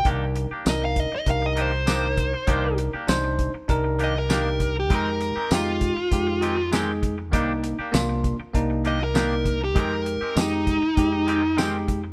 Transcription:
<<
  \new Staff \with { instrumentName = "Lead electric guitar" } { \time 4/4 \key c \minor \tempo 4 = 99 r4 ees''16 f''16 ees''16 ees''16 f''16 ees''16 c''4.~ | c''8 r2 ees''16 bes'4 g'16 | bes'4 f'2 r4 | r2 r8 ees''16 bes'4 g'16 |
bes'4 ees'2 r4 | }
  \new Staff \with { instrumentName = "Tine electric piano" } { \time 4/4 \key c \minor <d' ees' bes'>8 r8 <d' ees' bes'>8 r8 <d' ees' bes'>8 r8 <d' ees' bes'>8 r8 | <d' ees' bes'>8 r8 <d' ees' c''>8 r8 <d' ees' bes'>8 r8 <d' ees' g'>8 r8 | <aes ees' g'>8 r8 <aes ees' g'>8 r8 <aes ees' g'>8 r8 <aes ees' aes'>8 r8 | <bes d' ees'>8 r8 <bes d' f'>8 r8 <bes d' ees'>8 r8 <bes d' ees'>8 r8 |
<aes ees' g'>8 r8 <aes ees' g'>8 r8 <aes ees' g'>8 r8 <aes ees' g'>8 r8 | }
  \new Staff \with { instrumentName = "Clean electric guitar" } { \time 4/4 \key c \minor <ees bes d' g'>16 r8 <bes d' g'>16 r4. <ees bes d' g'>16 r16 <ees bes d' g'>16 r8. | <ees bes d' g'>16 r8 <bes d' g'>16 r4. <ees bes d' g'>16 r16 <ees bes d' g'>16 r8. | <ees aes c' g'>16 r8 <aes c' g'>16 r4. <ees aes c' g'>16 r16 <ees aes c' g'>16 r8. | <ees bes d' g'>16 r8 <bes d' g'>16 r4. <ees bes d' g'>16 r16 <ees bes d' g'>16 r8. |
<ees aes c' g'>16 r8 <aes c' g'>16 r4. <ees aes c' g'>16 r16 <ees aes c' g'>16 r8. | }
  \new Staff \with { instrumentName = "Fingered electric bass" } { \clef bass \time 4/4 \key c \minor c,8. r16 c,8. r16 c,2 | c,8. r16 c,8. r16 c,2 | f,8. r16 f,8. r16 f,2 | c,8. r16 c,8. r16 c,2 |
f,8. r16 f,8. r16 f,2 | }
  \new DrumStaff \with { instrumentName = "Drums" } \drummode { \time 4/4 <hh bd>8 hh8 <hh sn tamb>8 <hh bd>8 <hh bd>8 hh8 <hh sn tamb>8 <hh bd>8 | <hh bd>8 hh8 <hh sn tamb>8 <hh bd>8 <hh bd>8 hh8 <hh sn tamb>8 <hh bd>8 | <hh bd>8 hh8 <hh sn tamb>8 <hh bd>8 <hh bd>8 hh8 <hh sn tamb>8 <hh bd>8 | <hh bd>8 hh8 <hh sn tamb>8 <hh bd>8 <hh bd>8 hh8 <hh sn tamb>8 <hh bd>8 |
<hh bd>8 hh8 <hh sn tamb>8 <hh bd>8 <hh bd>8 hh8 <hh sn tamb>8 <hh bd>8 | }
>>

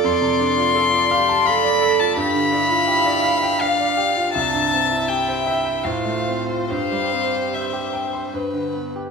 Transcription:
<<
  \new Staff \with { instrumentName = "Violin" } { \time 3/4 \key c \major \tempo 4 = 80 c'''2 b''8. a''16 | b''2 f''4 | a''4 g''4 f''8. c''16 | f''4 e''4 r4 | }
  \new Staff \with { instrumentName = "Violin" } { \time 3/4 \key c \major d''2. | f''2. | e''2 c''4~ | c''2 b'8. r16 | }
  \new Staff \with { instrumentName = "Cello" } { \time 3/4 \key c \major a'4 f'8 g'8 a'4 | g'8 e'4. d'4~ | d'4 e'4 f'4 | g'2~ g'8 r8 | }
  \new Staff \with { instrumentName = "Grand piano" } { \time 3/4 \key c \major f,16 c16 d'16 f'16 a'16 d''16 f''16 a''16 f''16 d''16 a'16 f'16 | g,16 d16 d'16 f'16 g'16 d''16 f''16 g''16 f''16 d''16 g'16 f'16 | c,16 g,16 c'16 e'16 g'16 c''16 e''16 g''16 a,16 a16 c'16 f'16 | g,16 g16 c'16 g'16 c''16 g'16 g''16 c'''16 g,16 d16 b16 g'16 | }
>>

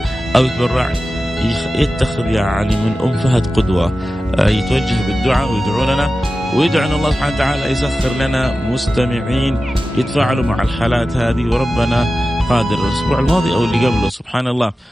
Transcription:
<<
  \new Staff \with { instrumentName = "Glockenspiel" } { \time 4/4 \key e \lydian \tempo 4 = 68 gis'''8 fis'''4 fis'''8 e'''4 e'''8 fis'''8 | e'''4 fis'''8 gis'''4 fis'''8 e'''4 | gis'''8 fis'''4 fis'''8 e'''4 e'''8 fis'''8 | e'''4 fis'''8 gis'''4 fis'''8 e'''4 | }
  \new Staff \with { instrumentName = "Lead electric guitar" } { \time 4/4 \key e \lydian e''4 e''2~ e''8 r8 | r4 fis''4 ais''4 gis''8 fis''8 | e''2. r4 | r4 gis''4 b''4 ais''8 gis''8 | }
  \new Staff \with { instrumentName = "Clean electric guitar" } { \time 4/4 \key e \lydian <e b e' gis'>8 gis8 b8 gis'8 b8 e'8 gis'8 e'8 | fis,8 fis8 ais8 fis'8 ais8 cis'8 fis'8 cis'8 | cis8 cis8 gis8 e'8 gis8 cis'8 e'8 cis'8 | e8 e8 gis8 e'8 gis8 b8 e'8 b8 | }
  \new Staff \with { instrumentName = "Fingered electric bass" } { \clef bass \time 4/4 \key e \lydian e,1 | fis,1 | cis,1 | e,1 | }
  \new DrumStaff \with { instrumentName = "Drums" } \drummode { \time 4/4 <bd tomfh>16 tomfh8 tomfh16 <bd sn>16 tomfh16 tomfh8 <bd tomfh toml>8 tomfh16 tomfh16 <bd sn>8 toml16 <tomfh toml>16 | <bd tomfh>16 tomfh8 tomfh16 bd16 tomfh16 <tomfh toml>16 tomfh16 <bd tomfh toml>8 tomfh16 tomfh16 <bd sn>8 toml16 tomfh16 | <bd tomfh>16 tomfh8 tomfh16 <bd sn>16 tomfh16 tomfh8 <bd tomfh toml>8 tomfh16 tomfh16 <bd sn>8 toml16 <tomfh toml>16 | <bd tomfh>16 tomfh8 tomfh16 bd16 tomfh16 <tomfh toml>16 tomfh16 <bd tomfh toml>8 tomfh16 tomfh16 <bd sn>8 toml16 tomfh16 | }
>>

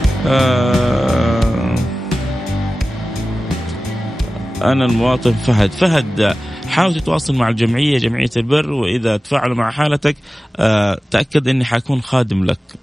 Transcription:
<<
  \new Staff \with { instrumentName = "Overdriven electric guitar" } { \time 4/4 \key g \major \tempo 4 = 86 <g, d g b d' g'>4 <g b d' g'>8 <g b d' g'>4. <g b d' g'>8 <g b d' g'>8 | <a, e g cis' g'>4 <e g cis' g'>8 <g cis' g'>4. <e g cis' g'>8 <g cis' g'>8 | <d a c' fis'>4 <d a c' fis'>8 <a c' fis'>4. <d a c' fis'>8 <a c' fis'>8 | <c e g c' e'>4 <e g c' e'>8 <g c' e'>4. <e g c' e'>8 <g c' e'>8 | }
  \new Staff \with { instrumentName = "Twelve-string acoustic guitar" } { \time 4/4 \key g \major r8 b4 d'8 b4 d'4 | e8 a8 g'8 cis'8 a8 g'8 cis'8 e8 | fis8 a8 fis'8 c'8 a8 fis'8 c'8 fis8 | e4 g'8 e'4 g'8 e'8 e8 | }
  \new Staff \with { instrumentName = "Overdriven electric guitar" } { \time 4/4 \key g \major <g, d g b d'>4 <d g b d'>8 <g b d'>4. <d g b d'>8 <g b d'>8 | <a, e g cis' e'>4 <e g cis' e'>8 <g cis' e'>4. <e g cis' e'>8 <g cis' e'>8 | <d a c' fis'>4 <d a c' fis'>8 <a c' fis'>4. <d a c' fis'>8 <a c' fis'>8 | <c e g c' e'>4 <e g c' e'>8 <g c' e'>4. <e g c' e'>8 <g c' e'>8 | }
  \new Staff \with { instrumentName = "Picked electric bass" } { \clef bass \time 4/4 \key g \major g,,8 g,8 g,,8 e,8 e,,4 c,8 g,,8 | a,,8 a,,8 e,8 a,8 a,,8 g,8 a,,8 a,,8 | d,8 d8 d,8 c8 c,4 g,8 d,8 | c,8 c,8 g,8 c8 c,8 a,8 c,8 c,8 | }
  \new DrumStaff \with { instrumentName = "Drums" } \drummode { \time 4/4 <hh bd>8 hh8 <hh sn>8 hh8 <hh bd>8 hh8 <hh sn>8 hh8 | <hh bd>8 hh8 <hh sn>8 hh8 <hh bd>8 hh8 <hh sn>8 hh8 | <hh bd>8 hh8 <hh sn>8 hh8 <hh bd>8 hh8 <hh sn>8 hh8 | <hh bd>8 hh8 <hh bd sn>8 hh16 sn16 <hh bd>8 hh8 <hh sn>8 hh8 | }
>>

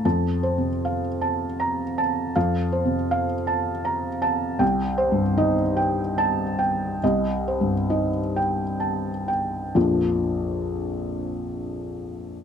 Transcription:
<<
  \new Staff \with { instrumentName = "Felt piano" } { \time 3/4 \key bes \major \tempo 4 = 76 a''8 c''8 f''8 a''4 a''8 | f''8 c''8 f''8 a''8 bes''8 a''8 | g''8 c''8 ees''8 g''4 g''8 | ees''8 c''8 ees''8 g''8 a''8 g''8 |
r2. | }
  \new Staff \with { instrumentName = "Felt piano" } { \clef bass \time 3/4 \key bes \major \tuplet 3/2 { f,4 c8 } r4 bes''8 r8 | \tuplet 3/2 { f,4 c8 } r2 | \tuplet 3/2 { c,4 g,8 } ees'8 r8 a''8 r8 | \tuplet 3/2 { c,4 g,8 } ees'8 r4. |
<bes,, f, f bes d' f'>2. | }
>>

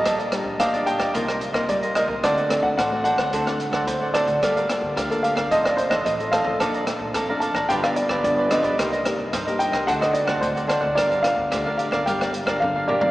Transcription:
<<
  \new Staff \with { instrumentName = "Grand piano" } { \time 4/4 \key g \minor \tempo 4 = 110 ees''4 f''8 g''4. d''8 ees''8 | d''8. fis''16 fis''8 fis''4. c''8 d''8~ | d''4. f''8 ees''16 d''16 c''8 ees''8 f''8~ | f''4. a''8 g''16 f''16 d''8 d''8 ees''8~ |
ees''4. g''8 fis''16 ees''16 d''8 c''8 d''16 d''16 | d''8 f''4 f''8 g''4 f''8 d''16 d''16 | }
  \new Staff \with { instrumentName = "Cavaquinho" } { \time 4/4 \key g \minor <d' g' d'' ees''>16 <g' d'' ees''>16 r8 <d' g' d'' ees''>16 <g' d'' ees''>16 <d' g' d'' ees''>16 <g' d'' ees''>16 <ees' bes' c'' ees''>16 <bes' c'' ees''>16 r16 <bes' c'' ees''>8 <bes' c'' ees''>16 <ees' bes' c'' ees''>16 <bes' c'' ees''>16 | <d' c'' d'' fis''>16 <c'' d'' fis''>16 r8 <d' c'' d'' fis''>16 <c'' d'' fis''>16 <d' c'' d'' fis''>16 <c'' d'' fis''>16 <d' c'' d'' fis''>16 <c'' d'' fis''>16 r16 <c'' d'' fis''>8 <c'' d'' fis''>16 <d' c'' d'' fis''>16 <c'' d'' fis''>16 | <g' bes' d'' f''>16 <bes' d'' f''>16 r8 <g' bes' d'' f''>16 <bes' d'' f''>16 <g' bes' d'' f''>16 <bes' d'' f''>16 <f' a' c'' ees''>16 <a' c'' ees''>16 r16 <a' c'' ees''>8 <a' c'' ees''>16 <f' a' c'' ees''>16 <a' c'' ees''>16 | <a' d'' f'' bes''>16 <d'' f'' bes''>16 r8 <a' d'' f'' bes''>16 <d'' f'' bes''>16 <a' d'' f'' bes''>16 <d'' f'' bes''>16 <f' g' b' d''>16 <g' b' d''>16 r16 <g' b' d''>8 <g' b' d''>16 <f' g' b' d''>16 <g' b' d''>16 |
<ees' bes' c'' ees''>16 <bes' c'' ees''>16 r8 <ees' bes' c'' ees''>16 <bes' c'' ees''>16 <ees' bes' c'' ees''>16 <bes' c'' ees''>16 <d' c'' d'' fis''>16 <c'' d'' fis''>16 r16 <c'' d'' fis''>8 <c'' d'' fis''>16 <d' c'' d'' fis''>16 <c'' d'' fis''>16 | <g' bes' d'' f''>16 <bes' d'' f''>16 r8 <g' bes' d'' f''>16 <bes' d'' f''>16 <g' bes' d'' f''>16 <bes' d'' f''>16 <g' bes' d'' f''>16 <bes' d'' f''>16 r16 <bes' d'' f''>8 <bes' d'' f''>16 <g' bes' d'' f''>16 <bes' d'' f''>16 | }
  \new Staff \with { instrumentName = "Nylon-string guitar" } { \time 4/4 \key g \minor << { <g f'>8 <g d' f'>8 r16 <g d' f'>8. <bes ees' f'>8. <bes ees' f'>8. <bes ees' f'>16 r16 | <a c' fis'>16 r16 <a c' fis'>8 r16 <a c' fis'>8. <a c' fis'>8. <a c' fis'>8. <a c' fis'>8 | <bes f' a'>16 r16 <bes f' a'>8. <bes f' a'>8. <f c' ees'>8. <f c' ees'>8. <f c' ees'>8 | <f a d'>8 <f a d'>8 r16 <f a d'>8. <f b d'>8. <f b d'>8. <f b d'>8 |
<bes ees' g'>8 <bes ees' g'>8 r16 <bes ees' g'>8. <a c' fis'>8 r16 <a c' fis'>8. <a c' fis'>16 r16 | <d' f' bes'>16 r16 <d' f' bes'>8. <d' f' bes'>8. <d' f' bes'>8 r16 <d' f' bes'>8. <d' f' bes'>16 r16 | } \\ { bes,4 bes,4 c4 g4 | d4 a,4 d4 a,4 | g4 d4 a,4 a,4 | bes,4 f,4 g,4 d4 |
c4 g,4 d4 a,4 | g4 d4 g4 d4 | } >> }
  \new Staff \with { instrumentName = "Upright bass" } { \clef bass \time 4/4 \key g \minor bes,,8. bes,,16 bes,,8. bes,,16 c,8. c,16 c,8. c,16 | d,8. d,16 a,,8. d,16 d,8. d,16 d,8. d,16 | g,,8. g,,16 d,8. g,,16 a,,8. a,,16 a,,8. a,,16 | bes,,8. bes,,16 f,8. a,,16 g,,8. g,,16 g,,8. b,,16 |
c,8. c,16 g,8. c,16 d,8. d,16 d,8. d,16 | g,,8. g,,16 d,8. g,,16 g,,8. g,,16 g,,8. a,,16 | }
  \new DrumStaff \with { instrumentName = "Drums" } \drummode { \time 4/4 <hh bd ss>16 hh16 <hh ss>16 bd16 <hh bd ss>16 hh16 hh16 <hh bd ss>16 <hh bd>16 <hh ss>16 hh16 <bd ss>16 <hh bd>16 hh16 <hh ss>16 bd16 | <hh bd ss>16 hh16 <hh ss>16 bd16 <hh bd ss>8 hh16 <bd ss>16 <hh bd>16 <hh ss>16 hh16 <bd ss>16 <hh bd>8 <hh ss>16 <hh bd>16 | <hh bd ss>16 hh16 <hh ss>16 bd16 <hh bd ss>16 hh16 hh16 <hh bd ss>16 <hh bd>16 <hh ss>16 hh16 <bd ss>16 <hh bd>16 hh16 <hh ss>16 bd16 | <hh bd ss>16 hh16 <hh ss>16 bd16 <hh bd ss>8 hh16 <bd ss>16 <hh bd>16 <hh ss>16 hh16 <bd ss>16 <hh bd>8 <hh ss>16 <hh bd>16 |
<hh bd ss>16 hh16 <hh ss>16 bd16 <hh bd ss>16 hh16 hh16 <hh bd ss>16 <hh bd>16 <hh ss>16 hh16 <bd ss>16 <hh bd>16 hh16 <hh ss>16 bd16 | <hh bd ss>16 hh16 <hh ss>16 bd16 <hh bd ss>8 hh16 <bd ss>16 <hh bd>16 <hh ss>16 hh16 <bd ss>16 <bd tommh>16 bd16 toml16 tomfh16 | }
>>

